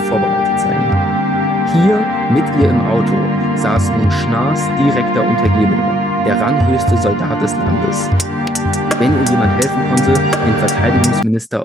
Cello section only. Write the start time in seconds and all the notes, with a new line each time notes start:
Already playing: D3 G3 A#3 G4
2.52 F4
8.20 D3 G3 A#3 G4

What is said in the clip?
vorbereitet sein. Hier mit ihr im Auto saß nun Schnaas direkter Untergebener, der ranghöchste Soldat des Landes. Wenn ihr jemand helfen konnte, den Verteidigungsminister